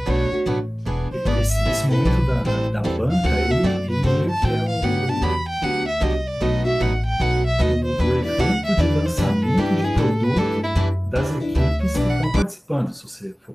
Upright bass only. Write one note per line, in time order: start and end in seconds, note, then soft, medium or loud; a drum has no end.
0.07 0.30 B1 medium
0.32 muted upright bass stroke soft
0.46 0.85 A1 medium
0.86 1.09 E1 medium
1.11 muted upright bass stroke soft
1.25 1.64 G#1 medium
1.65 2.04 A1 medium
2.05 2.43 B1 medium
2.44 2.83 A1 medium
2.84 3.23 E2 medium
3.24 3.62 D2 medium
3.63 4.02 F#2 medium
4.04 4.42 G2 medium
4.43 4.81 A2 medium
4.82 5.21 G2 medium
5.21 5.60 E2 medium
5.62 6.00 D2 medium
6.01 6.40 C2 medium
6.41 6.79 B1 medium
6.80 7.19 A1 medium
7.20 7.58 B1 medium
7.60 7.98 D#2 medium
7.99 8.37 E2 medium
8.38 8.77 D2 medium
8.78 9.16 E2 medium
9.18 9.56 F#2 medium
9.57 9.95 G2 medium
9.96 10.35 A2 medium
10.36 10.74 G2 medium
10.75 11.14 F#2 medium
11.15 11.54 E2 medium
11.55 11.93 D2 medium
11.95 12.33 B1 medium
12.34 12.42 C2 medium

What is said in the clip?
Esse, esse momento da, da banca, ele, ele meio que é o o, o evento de lançamento de produto das equipes que estão participando, se você for